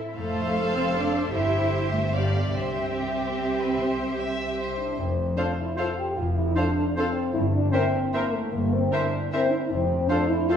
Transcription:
Already playing: harp A2 C4 A4 C5
0.00 harp E4
0.17 double bass section F1, harp F2, cello section A3, viola section A4, violin section C5 F5
0.36 harp C4
0.56 harp A4
0.75 cello section C4, harp C5
0.95 cello section D4, harp A4
1.33 double bass section G1, harp G2, cello section E4, viola section G4, violin section C5 E5
1.53 harp C4
1.73 harp G4
1.93 cello section A3, harp C5
2.13 harp G2, cello section B3, viola section G4, violin section D5 F5
2.35 harp F4 G4
2.53 double bass section C2, harp C3, cello section C4, viola section G4, violin section C5 E5
2.74 harp C4
2.94 violin section G4, harp G4
3.16 harp C5
3.37 harp G4
3.56 harp E4, violin section B4
3.77 harp C3, violin section C5
3.96 harp C4
4.18 harp G4, violin section E5
4.39 harp C5
4.58 harp G4, violin section C5
4.78 french horn section D4, harp E4
4.98 double bass section F1, harp F2, cello section F2, french horn section C4
5.18 harp C3
5.36 bassoon F3, french horn section D4, clarinet A4, viola section A4, oboe C5, violin section C5 F5
5.57 french horn section E4, harp F4
5.77 bassoon F3, french horn section F4, clarinet A4, harp A4, viola section A4, oboe C5, violin section C5 F5
5.97 harp F4, french horn section G4
6.16 double bass section F1, cello section F2, harp F2, french horn section F4
6.34 harp C3, french horn section E4
6.56 bassoon F3, french horn section D4, viola section A4, clarinet A4, oboe C5, violin section C5 F5
6.77 harp F4
6.89 french horn section D4
6.97 bassoon F3, french horn section C4, clarinet A4, harp A4, viola section A4, oboe C5, violin section C5 F5
7.17 harp F4
7.34 double bass section G1, harp G2, cello section G2, french horn section E4
7.53 harp G3, french horn section D4
7.72 bassoon E3, harp A#3, french horn section C4, clarinet A#4, viola section A#4, oboe C5, violin section C5 E5
7.94 harp E4
8.13 bassoon E3, french horn section A#3, clarinet A#4, viola section A#4, oboe C5, violin section C5 E5
8.33 french horn section A3, harp E4
8.52 double bass section G1, cello section G2, harp G2, french horn section A#3
8.72 harp G3, french horn section C4
8.91 bassoon E3, french horn section D4, viola section A#4, clarinet A#4, violin section C5 E5, oboe C5
9.13 harp E4
9.32 bassoon E3, french horn section C4, clarinet A#4, viola section A#4, oboe C5, violin section C5 E5
9.51 french horn section E4, harp E4
9.70 double bass section F1, cello section F2, harp F2, french horn section C4
9.90 harp C3
10.09 bassoon F3, harp A3, french horn section D4, viola section A4, clarinet A4, oboe C5, violin section C5 F5
10.28 french horn section E4, harp F4
10.48 bassoon F3, french horn section F4, viola section A4, clarinet A4, harp C5, violin section C5 F5, oboe C5

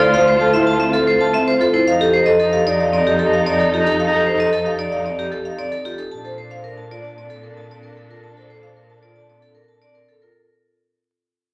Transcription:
Already playing: cello D2, string section F4 C5
0.00 vibraphone D5
0.09 soprano saxophone F4
0.14 marimba C5, vibraphone F5
0.28 vibraphone C5
0.37 soprano saxophone F4, marimba A4, vibraphone A5
0.53 marimba E4, vibraphone E5
0.64 soprano saxophone F4, vibraphone A5
0.80 marimba C4, vibraphone E5
0.91 soprano saxophone F4, vibraphone A4
1.07 marimba A4, vibraphone C5
1.19 soprano saxophone F4, vibraphone A5
1.33 marimba C4, vibraphone E5
1.47 soprano saxophone F4, vibraphone C5
1.60 marimba F4, vibraphone A4
1.73 marimba E4, vibraphone C5
1.86 cello F2, string section D#4 A4, soprano saxophone D#4, vibraphone F5
2.00 vibraphone G4, marimba A4
2.13 soprano saxophone D#4, vibraphone C5
2.26 marimba A4, vibraphone D#5
2.39 soprano saxophone D#4, vibraphone A4
2.53 marimba G4, vibraphone F5
2.66 marimba D#4, soprano saxophone D#4, vibraphone D5
2.80 vibraphone F5
2.93 marimba C4, vibraphone D5
2.97 soprano saxophone D#4
3.07 vibraphone G4
3.19 marimba G4, vibraphone A4
3.24 soprano saxophone D#4
3.33 vibraphone F5
3.46 marimba C4, vibraphone D5
3.51 soprano saxophone D#4
3.60 vibraphone A4
3.72 marimba F4, vibraphone G4
3.80 soprano saxophone D#4
3.85 marimba D#4, vibraphone A4
4.00 vibraphone F5
4.07 soprano saxophone D#4
4.12 vibraphone G4, marimba A4
4.27 vibraphone C5
4.34 soprano saxophone D#4
4.38 marimba A4, vibraphone D#5
4.53 vibraphone A4
4.61 soprano saxophone D#4, marimba G4
4.66 vibraphone F5
4.78 marimba D#4, vibraphone D5
4.89 soprano saxophone D#4, vibraphone F5
5.05 marimba C4, vibraphone D5
5.17 soprano saxophone D#4, vibraphone G4
5.31 marimba G4, vibraphone A4
5.45 soprano saxophone D#4, vibraphone F5
5.58 marimba C4, vibraphone D5
5.72 soprano saxophone D#4, vibraphone A4
5.85 marimba F4, vibraphone G4
5.98 marimba D#4, vibraphone A4
6.11 cello A#2, string section D4 A4, soprano saxophone D4, vibraphone A5
6.24 vibraphone A4, marimba C5
6.38 soprano saxophone D4, vibraphone C5
6.50 marimba C5, vibraphone F5
6.64 soprano saxophone D4, vibraphone A#4
6.78 marimba A#4, vibraphone A5
6.91 soprano saxophone D4, marimba F4, vibraphone D5
7.05 vibraphone A5
7.18 marimba C4, soprano saxophone D4, vibraphone D5
7.30 vibraphone A4
7.43 vibraphone A#4, marimba A#4
7.49 soprano saxophone D4
7.57 vibraphone A5
7.71 marimba C4, vibraphone D5
7.76 soprano saxophone D4
7.83 vibraphone A#4
7.97 vibraphone A4, marimba A4
8.04 soprano saxophone D4
8.10 marimba F4, vibraphone A#4
8.24 vibraphone A5
8.31 soprano saxophone D4
8.37 vibraphone A4, marimba C5
8.50 vibraphone C5
8.59 soprano saxophone D4
8.63 marimba C5, vibraphone F5
8.77 vibraphone A#4
8.87 soprano saxophone D4, marimba A#4, vibraphone A5
9.03 marimba F4, vibraphone D5
9.14 soprano saxophone D4, vibraphone A5
9.29 marimba C4, vibraphone D5
9.41 soprano saxophone D4, vibraphone A4
9.55 vibraphone A#4, marimba A#4
9.68 soprano saxophone D4, vibraphone A5
9.82 marimba C4, vibraphone D5
9.95 soprano saxophone D4, vibraphone A#4
10.09 vibraphone A4, marimba A4
10.22 marimba F4, vibraphone A#4

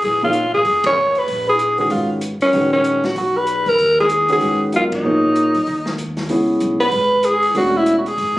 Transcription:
0.02 upright bass A#1, alto saxophone G#4, open hi-hat
0.22 grand piano F3 A#3 D#4 G#4 C#5, alto saxophone F4
0.33 closed hi-hat
0.52 upright bass G#1, alto saxophone G#4
0.65 upright bass F1, open hi-hat
0.84 alto saxophone C#5, kick, ride
1.15 alto saxophone B4, open hi-hat
1.28 upright bass A#1, open hi-hat
1.49 alto saxophone G#4
1.59 closed hi-hat
1.78 grand piano D#3 G#3 C#4 F#4 B4, alto saxophone G#4, open hi-hat
1.90 upright bass G#1, alto saxophone F4, open hi-hat
2.21 closed hi-hat
2.40 alto saxophone C#4, muted upright bass stroke, open hi-hat
2.53 upright bass A#1, grand piano D#3 G#3 C#4 F#4 B4, open hi-hat
2.73 alto saxophone C#4
2.84 closed hi-hat
3.04 alto saxophone F#4, snare, open hi-hat
3.16 upright bass B1, alto saxophone F#4, open hi-hat
3.37 alto saxophone B4
3.47 closed hi-hat
3.66 alto saxophone A#4, kick, open hi-hat
3.78 upright bass D#2, open hi-hat
4.00 alto saxophone G#4
4.09 closed hi-hat
4.29 grand piano D#3 G#3 C#4 F#4 B4, alto saxophone G#4, open hi-hat
4.41 upright bass G#2, open hi-hat
4.72 grand piano F#3 B3 F4 A#4 D#5, alto saxophone F4, closed hi-hat
4.92 alto saxophone D#4, kick, ride
5.04 upright bass A#1, grand piano F3 A#3 D#4 G#4 C#5
5.36 closed hi-hat
5.54 upright bass B1, open hi-hat
5.67 upright bass D#2, open hi-hat
5.86 snare
5.98 closed hi-hat
6.17 snare, open hi-hat
6.29 upright bass C#2, grand piano G#3 B3 C#4 E4 G#4, open hi-hat
6.60 upright bass B1, closed hi-hat
6.80 alto saxophone B4, open hi-hat
6.91 upright bass G#1, open hi-hat
7.23 alto saxophone G#4, closed hi-hat
7.43 open hi-hat
7.54 upright bass E1, grand piano A3 C#4 D4 F#4 A4, alto saxophone F#4, open hi-hat
7.77 alto saxophone E4
7.86 closed hi-hat
7.98 alto saxophone F#4
8.06 alto saxophone G#4, open hi-hat
8.18 upright bass G#1, open hi-hat

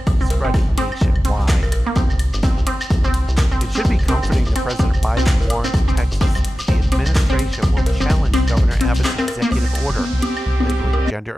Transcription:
0.07 analog synth bass C2, kick, closed hi-hat, high woodblock
0.21 synth pluck C4, claves
0.30 closed hi-hat, cowbell
0.44 analog synth bass G1, synth pluck C4, high woodblock
0.54 kick, snare, closed hi-hat, high woodblock
0.68 analog synth bass C2
0.78 synth pluck C4, closed hi-hat, high woodblock
0.92 claves
1.01 analog synth bass C2, kick, closed hi-hat
1.16 high woodblock
1.25 synth pluck C4, closed hi-hat
1.39 analog synth bass C2, snare
1.48 kick, snare, clap, closed hi-hat, high woodblock
1.63 snare, cowbell, claves
1.72 analog synth bass A#1, closed hi-hat, cowbell, high woodblock
1.86 synth pluck A#3, high woodblock
1.96 analog synth bass C2, synth pluck C4, kick, closed hi-hat, high woodblock, shekere
2.10 claves, shekere
2.19 closed hi-hat, high woodblock
2.33 analog synth bass G1, high woodblock, shekere
2.43 synth pluck C4, kick, snare, closed hi-hat, shekere
2.57 analog synth bass C2, shekere
2.66 synth pluck C4, closed hi-hat, high woodblock
2.81 closed hi-hat, claves, high woodblock, shekere
2.90 analog synth bass C2, kick, closed hi-hat, shekere
3.04 synth pluck C4, high woodblock, shekere
3.14 closed hi-hat
3.28 analog synth bass C2, shekere
3.37 kick, snare, clap, closed hi-hat, cowbell, high woodblock, shekere
3.52 synth pluck C4, claves, shekere
3.61 analog synth bass G1, closed hi-hat
3.75 synth pluck C4, high woodblock, shekere
3.85 analog synth bass C2, kick, closed hi-hat, shekere
3.99 high woodblock, shekere
4.08 synth pluck C4, closed hi-hat, cowbell, high woodblock
4.23 analog synth bass G1, claves, shekere
4.32 kick, snare, closed hi-hat, shekere
4.46 analog synth bass C2, high woodblock, shekere
4.56 synth pluck C4, closed hi-hat, high woodblock
4.70 shekere
4.79 analog synth bass C2, synth pluck C4, kick, closed hi-hat, high woodblock, shekere
4.94 claves, shekere
5.03 closed hi-hat
5.17 analog synth bass C2, synth pluck C4, snare, high woodblock, shekere
5.26 kick, snare, clap, closed hi-hat, shekere
5.41 snare, cowbell, shekere
5.50 analog synth bass G1, closed hi-hat, cowbell, high woodblock
5.64 synth pluck C4, claves, shekere
5.74 analog synth bass C2, kick, closed hi-hat, high woodblock, shekere
5.88 synth pluck C4, high woodblock, shekere
5.97 closed hi-hat
6.11 analog synth bass G1, shekere
6.21 synth pluck C4, kick, snare, closed hi-hat, high woodblock, shekere
6.35 analog synth bass C2, claves, high woodblock, shekere
6.45 closed hi-hat
6.59 closed hi-hat, high woodblock, shekere
6.67 analog synth bass C2, synth pluck C4, kick, closed hi-hat, shekere
6.82 shekere
6.92 synth pluck C4, closed hi-hat, high woodblock
7.05 analog synth bass C2, claves, shekere
7.15 kick, snare, clap, closed hi-hat, cowbell, shekere
7.30 synth pluck C4, high woodblock, shekere
7.39 analog synth bass G1, closed hi-hat
7.53 high woodblock, shekere
7.62 analog synth bass C2, kick, closed hi-hat, high woodblock, shekere
7.77 synth pluck C4, claves, shekere
7.86 closed hi-hat, cowbell
8.00 analog synth bass G1, synth pluck C4, high woodblock, shekere
8.10 kick, snare, closed hi-hat, high woodblock, shekere
8.24 analog synth bass C2, shekere
8.34 synth pluck C4, snare, closed hi-hat, high woodblock
8.47 claves, shekere
8.57 analog synth bass A#1, kick, closed hi-hat, shekere
8.71 snare, closed hi-hat, high woodblock, shekere
8.81 synth pluck C4, closed hi-hat
8.94 analog synth bass C2, closed hi-hat, shekere
9.04 synth pluck C4, snare, clap, closed hi-hat, high woodblock, shekere
9.18 synth pluck C4, snare, cowbell, claves, shekere
9.28 closed hi-hat, cowbell, high woodblock
9.42 synth pluck A#3, high woodblock, shekere
9.51 analog synth bass C2, synth pluck C4, string section C4, downlifter, high woodblock
9.66 claves
9.75 closed hi-hat, high woodblock
9.89 analog synth bass G1, high woodblock
9.99 synth pluck C4
10.13 analog synth bass C2
10.18 string section G4
10.22 synth pluck C4, closed hi-hat, high woodblock
10.37 claves, high woodblock
10.46 analog synth bass C2
10.60 synth pluck C4, high woodblock
10.70 closed hi-hat
10.84 analog synth bass C2
10.93 cowbell, high woodblock
11.00 string section D#5
11.07 synth pluck C4, claves

